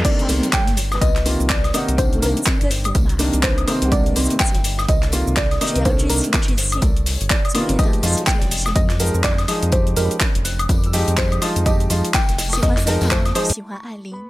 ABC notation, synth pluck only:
X:1
M:4/4
L:1/8
Q:"Swing 16ths" 1/4=124
K:Cm
V:1 name="Synth pluck"
d2 g2 e2 d2 | c B4- B c2 | d2 g2 e2 d2 | c B4- B d2 |
e2 g2 e2 d2 | c B4- B c2 | e2 g2 e2 c c |]